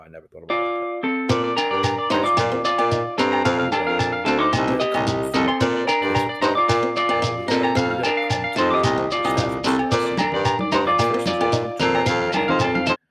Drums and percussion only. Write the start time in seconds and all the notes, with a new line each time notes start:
1.30 shekere
1.57 low agogo, shekere
1.84 low agogo, shekere
2.11 shekere
2.37 low agogo, shekere
2.65 shekere
2.78 low agogo
2.92 shekere
3.19 shekere
3.33 low agogo
3.45 shekere
3.72 low agogo, shekere
3.99 low agogo, shekere
4.27 shekere
4.53 low agogo, shekere
4.80 shekere
4.95 low agogo
5.07 shekere
5.34 shekere
5.49 low agogo
5.61 shekere
5.88 low agogo, shekere
6.15 low agogo, shekere
6.43 shekere
6.69 low agogo, shekere
6.96 shekere
7.10 low agogo
7.24 shekere
7.50 shekere
7.64 low agogo
7.77 shekere
8.03 low agogo, shekere
8.30 low agogo, shekere
8.57 shekere
8.84 low agogo, shekere
9.11 shekere
9.26 low agogo
9.38 shekere
9.64 shekere
9.79 low agogo
9.92 shekere
10.17 high conga, low agogo, shekere
10.32 low conga
10.45 low agogo, shekere
10.59 high conga
10.72 low conga, shekere
10.99 low agogo, shekere
11.26 high conga, shekere
11.41 low agogo
11.53 shekere
11.80 low conga, shekere
11.95 low agogo
12.06 shekere
12.32 high conga, low agogo, shekere
12.49 low conga
12.60 low agogo, shekere
12.75 high conga
12.86 low conga, shekere